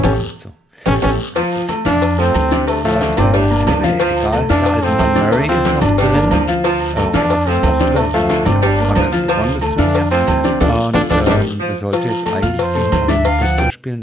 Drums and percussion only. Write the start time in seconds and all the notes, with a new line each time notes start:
0.03 cowbell, high conga, high timbale, long guiro, maracas
0.86 cowbell, high conga, high timbale, long guiro, maracas
1.02 cowbell, high conga, high timbale, long guiro, maracas
1.36 cowbell, high conga, low agogo, maracas
1.53 high conga, low agogo, maracas
1.69 cowbell, high conga, low timbale, low agogo, short guiro, maracas
1.85 high conga, short guiro, maracas
2.02 cowbell, high conga, low agogo, long guiro, maracas
2.18 high conga, low agogo, maracas
2.34 cowbell, high conga, low timbale, low agogo, short guiro, maracas
2.51 cowbell, high conga, short guiro, maracas
2.67 cowbell, low agogo, long guiro, maracas
2.85 high conga, maracas
3.01 cowbell, high conga, low timbale, low agogo, short guiro, maracas
3.17 cowbell, high conga, low conga, low agogo, short guiro, maracas
3.34 cowbell, high conga, long guiro, maracas
3.51 high conga, low agogo, maracas
3.67 cowbell, high conga, low timbale, low agogo, short guiro, maracas
3.83 high conga, short guiro, maracas
3.99 cowbell, high conga, low agogo, long guiro, maracas
4.16 high conga, low agogo, maracas
4.33 cowbell, high conga, low timbale, low agogo, short guiro, maracas
4.49 high conga, short guiro, maracas
4.66 cowbell, high conga, low agogo, long guiro, maracas
4.82 high conga, low agogo, maracas
4.99 cowbell, high conga, low timbale, low agogo, short guiro, maracas
5.15 cowbell, high conga, short guiro, maracas
5.31 cowbell, high conga, low agogo, long guiro, maracas
5.49 high conga, maracas
5.65 cowbell, high conga, low timbale, low agogo, short guiro, maracas
5.81 cowbell, high conga, low conga, low agogo, short guiro, maracas
5.98 cowbell, high conga, long guiro, maracas
6.14 high conga, low agogo, maracas
6.31 cowbell, high conga, low timbale, low agogo, short guiro, maracas
6.48 high conga, short guiro, maracas
6.64 cowbell, high conga, low agogo, long guiro, maracas
6.81 high conga, low agogo, maracas
6.97 cowbell, high conga, low timbale, low agogo, short guiro, maracas
7.13 high conga, short guiro, maracas
7.30 cowbell, high conga, low agogo, long guiro, maracas
7.47 high conga, low agogo, maracas
7.63 cowbell, high conga, low timbale, low agogo, short guiro, maracas
7.80 cowbell, high conga, short guiro, maracas
7.96 cowbell, low agogo, long guiro, maracas
8.13 high conga, maracas
8.29 cowbell, high conga, low timbale, low agogo, short guiro, maracas
8.45 cowbell, high conga, low conga, low agogo, short guiro, maracas
8.63 cowbell, high conga, long guiro, maracas
8.78 high conga, low agogo, maracas
8.95 cowbell, high conga, low timbale, low agogo, short guiro, maracas
9.12 high conga, short guiro, maracas
9.28 cowbell, high conga, low agogo, long guiro, maracas
9.45 high conga, low agogo, maracas
9.61 cowbell, high conga, low timbale, low agogo, short guiro, maracas
9.78 high conga, short guiro, maracas
9.94 cowbell, high conga, low agogo, long guiro, maracas
10.11 high conga, low agogo, maracas
10.27 cowbell, high conga, low timbale, low agogo, short guiro, maracas
10.44 cowbell, high conga, short guiro, maracas
10.60 cowbell, high conga, high timbale, long guiro, maracas
10.93 cowbell, high conga, high timbale, long guiro, maracas
11.10 cowbell, high conga, high timbale, long guiro, maracas
11.27 cowbell, high conga, high timbale, long guiro, maracas
11.93 cowbell, high conga, low agogo, long guiro, maracas
12.09 high conga, low agogo, maracas
12.26 cowbell, high conga, low timbale, low agogo, short guiro, maracas
12.42 high conga, short guiro, maracas
12.59 cowbell, high conga, low agogo, long guiro, maracas
12.75 high conga, low agogo, maracas
12.92 cowbell, high conga, low timbale, low agogo, short guiro, maracas
13.08 cowbell, high conga, short guiro, maracas
13.25 cowbell, high conga, low agogo, long guiro, maracas
13.41 high conga, maracas
13.58 cowbell, high conga, low timbale, low agogo, short guiro, maracas